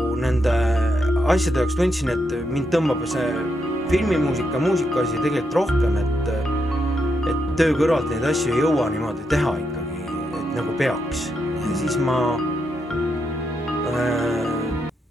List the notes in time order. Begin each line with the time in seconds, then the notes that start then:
Already playing: C#2
0.00 D#4
0.24 C#2
0.50 F4
0.76 D#4
1.02 F4
1.28 D#4
1.55 D#4
2.06 D#2 D#3 F#3 C#4 F4
2.85 D#4
3.11 C#4
3.36 F4
3.63 D#4
3.89 D#2
4.14 F4
4.40 D#4
4.66 F4
4.92 D#4
5.17 D#4
5.67 C#2 C#3 B3 F4
6.45 D#4
6.72 C#4
6.98 F4
7.23 D#4
7.48 D#2 D#3 C#4 F#4
7.75 F4
8.01 D#4
8.26 F4
8.52 D#4
8.78 D#4
9.30 D#2 D#3 F#3 C#4 F4
10.08 D#4
10.33 C#4
10.59 F4
10.85 D#4
11.11 D#2
11.36 F4
11.63 D#4
11.88 F4
12.14 D#4
12.39 D#4
12.91 D#2 B3 F4 G#4
13.68 D#4
13.93 C#4
14.19 F4
14.45 D#4
14.70 D#2 A#4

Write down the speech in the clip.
nende asjade jaoks tundsin, et mind tõmbab see filmimuusika, muusikaasi tegelikult rohkem, et et töö kõrvalt neid asju ei jõua niimoodi teha ikkagi, et nagu peaks. ja mm -hmm. siis ma äh,